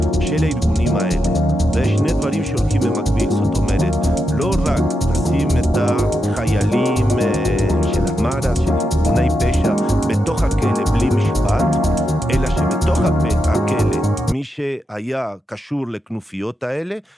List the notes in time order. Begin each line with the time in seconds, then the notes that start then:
Already playing: F#3 A#3 C#4 D#4 F4 F5
0.02 closed hi-hat, tambourine, shaker
0.12 D#1 F#3 A#3 C#4 D#4 F4, shaker
0.26 D#2, closed hi-hat, tambourine, high conga, shaker
0.37 D#2, shaker
0.51 closed hi-hat, tambourine, low conga, shaker
0.61 D#1 A#3 C#4 F4, high conga, shaker
0.75 D#1, closed hi-hat, tambourine, shaker
0.85 D#2 F#3 A#3 C#4 D#4 F4, tambourine, shaker
1.00 closed hi-hat, shaker
1.10 D#1, high conga, shaker
1.23 F#3 A#3 C#4 D#4 F4, closed hi-hat, tambourine, low conga, shaker
1.34 D#2 F#3 A#3 C#4 D#4 F4, shaker
1.48 tambourine, high conga, shaker
1.59 D#1, low conga, shaker
1.72 D#1, closed hi-hat, tambourine, shaker
1.82 G#2 D#3 G#3 A#3 C#4 D#4 F#4 A#4 F#5, tambourine, high conga, shaker
1.98 closed hi-hat, tambourine, shaker
2.07 G#1 G#3 A#3 C#4 D#4 F#4, shaker
2.22 G#2, closed hi-hat, tambourine, high conga, shaker
2.32 G#2, tambourine, shaker
2.46 closed hi-hat, tambourine, low conga, shaker
2.57 G#1, high conga, shaker
2.71 G#1, closed hi-hat, shaker
2.81 G#2 D#3 G#3 A#3 C#4 D#4 F#4, shaker
2.95 closed hi-hat, shaker
3.05 G#1, high conga, low conga, shaker
3.19 G#3 A#3 C#4 D#4 F#4, closed hi-hat, tambourine, shaker
3.29 G#2 D#3 G#3 A#3 C#4 D#4 F#4, tambourine, shaker
3.44 tambourine, high conga, shaker
3.54 G#1, low conga, shaker
3.68 G#1, closed hi-hat, shaker
3.78 D#2 F#3 A#3 C#4 D#4 F4 F5, tambourine, high conga, shaker
3.92 closed hi-hat, tambourine, shaker
4.03 D#1 F#3 A#3 C#4 D#4 F4, shaker
4.17 D#2, closed hi-hat, tambourine, high conga, shaker
4.27 D#2, tambourine, shaker
4.41 closed hi-hat, tambourine, low conga, shaker
4.52 D#1, high conga, shaker
4.66 D#1, closed hi-hat, shaker
4.75 D#2 F#3 A#3 C#4 D#4 F4, shaker
4.90 closed hi-hat, shaker
5.01 D#1, high conga, shaker
5.13 F#3 A#3 C#4 D#4 F4, closed hi-hat, tambourine, low conga, shaker
5.25 D#2 F#3 A#3 C#4 D#4 F4, shaker
5.39 tambourine, high conga, shaker
5.49 D#1, low conga, shaker
5.63 D#1, closed hi-hat, shaker
5.73 G#2 D#3 G#3 A#3 C#4 D#4 F#4 A#4 F#5, tambourine, high conga, shaker
5.88 closed hi-hat, shaker
5.98 G#1 G#3 A#3 C#4 D#4 F#4, shaker
6.12 G#2, closed hi-hat, tambourine, high conga, shaker
6.23 G#2, tambourine, shaker
6.36 closed hi-hat, tambourine, low conga, shaker
6.46 G#1 A#3 C#4 F#4, high conga, shaker
6.61 G#1, closed hi-hat, shaker
6.71 G#2 D#3 G#3 A#3 C#4 D#4 F#4, shaker
6.86 closed hi-hat, shaker
6.95 G#1, high conga, low conga, shaker
7.09 G#3 A#3 C#4 D#4 F#4, closed hi-hat, shaker
7.20 G#2 D#3 A#3 C#4 F#4, tambourine, shaker
7.33 closed hi-hat, tambourine, high conga, shaker
7.44 G#1 G#3 A#3 C#4 D#4 F#4, low conga, shaker
7.58 G#1, closed hi-hat, shaker
7.68 D#2 F#3 A#3 C#4 D#4 F4 F5, tambourine, high conga, shaker
7.83 closed hi-hat, tambourine, shaker
7.93 D#1 F#3 A#3 C#4 D#4 F4, shaker
8.07 D#2, closed hi-hat, tambourine, high conga, shaker
8.18 D#2, shaker
8.31 closed hi-hat, tambourine, low conga, shaker
8.42 D#1, high conga, shaker
8.56 D#1, closed hi-hat, shaker
8.66 D#2 F#3 A#3 C#4 D#4 F4, shaker
8.80 closed hi-hat, shaker
8.91 D#1, high conga, shaker
9.04 F#3 A#3 C#4 D#4 F4, closed hi-hat, tambourine, low conga, shaker
9.15 D#2 F#3 A#3 C#4 D#4 F4, shaker
9.29 tambourine, high conga, shaker
9.39 D#1, low conga, shaker
9.54 D#1, closed hi-hat, shaker
9.64 G#2 D#3 G#3 A#3 C#4 D#4 F#4 A#4 F#5, tambourine, high conga, shaker
9.78 closed hi-hat, tambourine, shaker
9.89 G#1 G#3 A#3 C#4 D#4 F#4, shaker
10.02 G#2, closed hi-hat, tambourine, high conga, shaker
10.13 G#2, tambourine, shaker
10.27 closed hi-hat, tambourine, low conga, shaker
10.37 G#1 A#3 C#4 F#4, high conga, shaker
10.51 G#1, closed hi-hat, tambourine, shaker
10.61 G#2 D#3 G#3 A#3 C#4 D#4 F#4, shaker
10.76 closed hi-hat, shaker
10.85 G#1, high conga, low conga, shaker
11.00 G#3 A#3 C#4 D#4 F#4, closed hi-hat, shaker
11.10 G#2 D#3 G#3 A#3 C#4 D#4 F#4, shaker
11.25 tambourine, high conga, shaker
11.35 G#1, low conga, shaker
11.49 G#1, closed hi-hat, shaker
11.59 D#2 F#3 A#3 C#4 D#4 F4 F5, tambourine, high conga, shaker
11.73 closed hi-hat, tambourine, shaker
11.83 D#1 F#3 A#3 C#4 D#4 F4, shaker
11.97 D#2, closed hi-hat, tambourine, high conga, shaker
12.07 D#2, tambourine, shaker
12.21 closed hi-hat, tambourine, low conga, shaker
12.32 D#1 A#3 C#4 F4, high conga, shaker
12.46 D#1, closed hi-hat, tambourine, shaker
12.56 D#2 F#3 A#3 C#4 D#4 F4, tambourine, shaker
12.71 closed hi-hat, shaker
12.81 D#1, high conga, shaker
12.95 F#3 A#3 C#4 D#4 F4, closed hi-hat, tambourine, low conga, shaker
13.05 D#2 F#3 A#3 C#4 D#4 F4, tambourine, shaker
13.19 tambourine, high conga, shaker
13.30 D#1, low conga, shaker
13.44 D#1, closed hi-hat, shaker
13.53 G#2 D#3 G#3 A#3 C#4 D#4 F#4 A#4 F#5, tambourine, high conga, shaker
13.68 closed hi-hat, tambourine, shaker
13.78 G#1 G#3 A#3 C#4 D#4 F#4, shaker
13.92 G#2, closed hi-hat, tambourine, high conga, shaker
14.03 G#2, tambourine, shaker
14.17 closed hi-hat, tambourine, low conga, shaker
14.27 G#1, high conga, shaker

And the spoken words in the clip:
של הארגונים האלה. זה שני דברים שהולכים במקביל, זאת אומרת, לא רק לשים את החיילים אה, של המארס, של ארגוני פשע, בתוך הכלא בלי משפט, אלא שבתוך הכלא, מי שהיה קשור לכנופיות האלה,